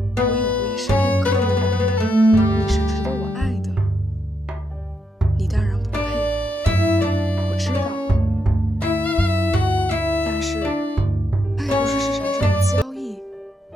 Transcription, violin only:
0.17 B4
0.89 C#5
1.25 B4
1.32 C#5
1.39 B4
1.97 A4
2.34 G4
5.94 D5
6.65 E5
7.01 D5
7.73 C#5
8.82 E5
9.54 F#5
9.89 E5
10.61 D5
11.69 C#5
12.23 C#5
12.40 D5

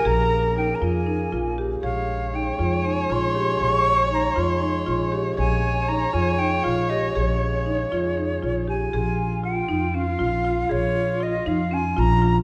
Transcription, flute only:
0.07 A#5
0.58 G5
0.75 A#5
0.84 G#5
1.84 F5
2.35 G5
2.86 G#5
3.12 C6
3.62 C#6
4.14 A#5
4.39 C6
5.39 G#5
5.88 A#5
6.14 G#5
6.39 G5
6.64 F5
6.89 D#5
7.16 C#5
8.69 G#5
9.44 G5
9.95 F5
10.71 C#5
11.23 D#5
11.48 F5
11.74 G#5
11.99 A#5

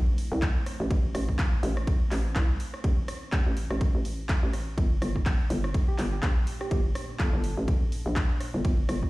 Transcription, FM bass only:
Already playing: A#1
0.32 C2
0.80 A1
0.91 A1
1.15 A1
1.63 A1
2.11 A1
2.36 C2
2.84 A1
3.32 A1
3.46 A1
3.71 A1
3.95 A1
4.43 A1
4.78 G1
5.02 G1
5.50 G1
5.99 G1
6.23 A#1
6.71 G1
7.20 G1
7.33 G1
7.58 A1
8.06 A#1
8.54 G1
8.65 G1
8.89 G1

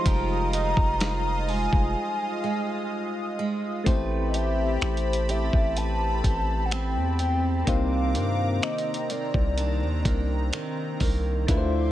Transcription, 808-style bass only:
0.06 F1
0.77 F1
1.73 F1
3.87 A1
4.82 A1
5.53 A1
6.24 A1
6.96 E2
7.67 C2
8.15 G2
9.34 C2
9.82 D#2
10.05 C2
11.01 C2
11.49 D2

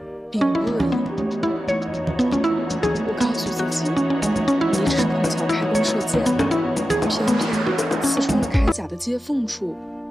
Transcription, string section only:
0.42 E3 B3 D#4 F#4 C#5
8.54 E3 B3 D#4 F#4 C#5

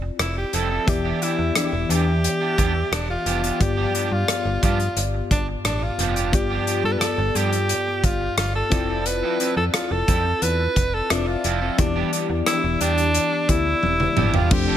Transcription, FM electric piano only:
Already playing: C4 E4 F4 D5
0.86 E3 B3 G4 D5 E5
3.60 G2 B3 F4 G4 D5
6.32 G2 B3 F4 G4 D5
8.70 C4 E4 F4 D5
11.10 C4 F4 D5 E5
11.78 E3 B3 E4 G4 D5
13.49 B3 E4 G4 D5
14.50 F3 A3 C4 D4 C5

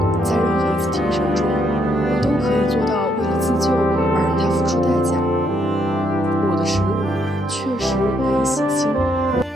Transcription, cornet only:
Already playing: A4
0.19 G4
0.94 F4
2.43 B4
2.82 A4
3.19 G4
3.58 G4
3.97 A4
4.34 G4
4.72 F4
5.10 A4
5.49 G4
7.82 E4
9.34 B4

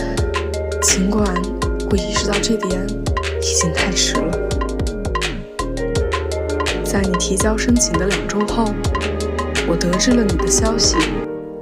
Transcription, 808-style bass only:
Already playing: D#1
0.18 D#2
0.90 G#1
1.62 G#1
1.99 G1
2.16 G#1
2.71 D#1
3.07 D#2
3.79 G#1
4.33 G#1
4.51 G#1
5.05 G#1
5.60 D#1
5.96 D#2
6.68 G#1
7.04 A#1
7.40 G#1
7.95 G#1
8.49 D#1
8.85 D#2
9.57 G#1
10.11 G#1
10.29 G#1
10.84 G#1

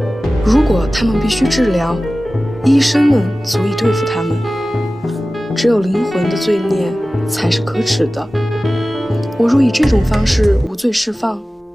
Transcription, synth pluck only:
Already playing: C#4 E4 G#4
0.23 E3 B3 D#4 F#4 G#4
0.70 E3 B3 D#4 F#4 G#4
1.13 E3 B3 D#4 F#4 G#4
1.43 E3 B3 D#4 F#4 G#4
1.90 E3 B3 D#4 F#4 G#4
2.33 A2 B3 C#4 E4 G#4
2.63 A2 B3 C#4 E4 G#4
3.10 A2 B3 C#4 E4 G#4
3.53 A2 B3 C#4 E4 G#4
3.83 A2 B3 C#4 E4 G#4
4.30 A2 B3 C#4 E4 G#4
4.74 A2 B3 C#4 E4 G#4
5.03 E3 B3 D#4 F#4 G#4
5.50 E3 B3 D#4 F#4 G#4
5.93 E3 B3 D#4 F#4 G#4
6.23 E3 B3 D#4 F#4 G#4
6.70 E3 B3 D#4 F#4 G#4
7.13 A2 B3 C#4 E4 G#4
7.43 A2 B3 C#4 E4 G#4
7.90 A2 B3 C#4 E4 G#4
8.33 A2 B3 C#4 E4 G#4
8.63 A2 B3 C#4 E4 G#4
9.10 A2 B3 C#4 E4 G#4
9.53 A2 B3 C#4 E4 G#4
9.83 B3 D#4 F#4 G#4
10.30 B3 D#4 F#4 G#4

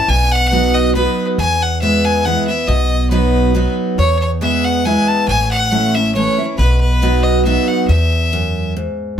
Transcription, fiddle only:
Already playing: A5
0.09 G#5
0.32 F#5
0.75 D#5
0.95 B4
1.39 G#5
1.62 F#5
1.81 E5
2.05 G#5
2.25 F#5
2.47 E5
2.67 D#5
3.10 B4
3.98 C#5
4.21 C#5
4.42 E5
4.64 F#5
4.85 G#5
5.08 A5
5.28 G#5
5.51 F#5
5.94 E5
6.14 C#5
6.58 B4
6.80 B4
7.23 D#5
7.44 E5
7.68 F#5
7.88 E5

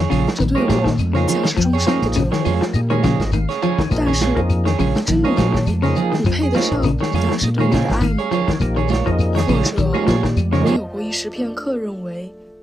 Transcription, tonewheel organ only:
0.55 F3 A#3 D#4 G4
1.14 F3 A#3 D#4 F4
1.86 F3 A#3 D#4 G#4
2.74 D#4 G#4
2.90 F3 A#3 D#4 G#4
3.04 D#5
3.33 F5
3.62 G#5
3.90 F3 A#3 D#4 G#4
4.35 F3 A#3 D#4 G#4
5.24 F3 A#3 D#4 G#4
5.82 F3 A#3 D#4 G#4
6.54 F3 A#3 D#4 G#4
7.43 D#4 G#4
7.58 F3 A#3 D#4 F4
7.72 G5
8.02 F5
8.31 C#5
8.60 F3 A#3 D#4 G4
9.05 F3 A#3 D#4 G#4
9.93 F3 A#3 D#4 F4
10.51 F3 A#3 D#4 G4

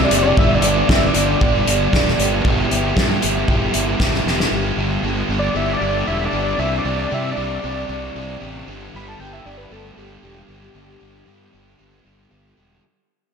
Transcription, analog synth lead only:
0.04 D5
0.22 D5
0.38 E5
0.55 D5
0.72 D5
0.91 E5
1.07 D5
1.26 D5
5.39 D5
5.57 E5
5.73 D5
5.89 D5
6.07 E5
6.25 D5
6.43 D5
6.59 E5
6.78 D5
6.96 D5
7.14 E5
7.31 D5
7.48 D5
8.96 B5
9.08 A5
9.20 G5
9.33 E5
9.46 D5
9.58 B4
9.72 A4
9.98 G4

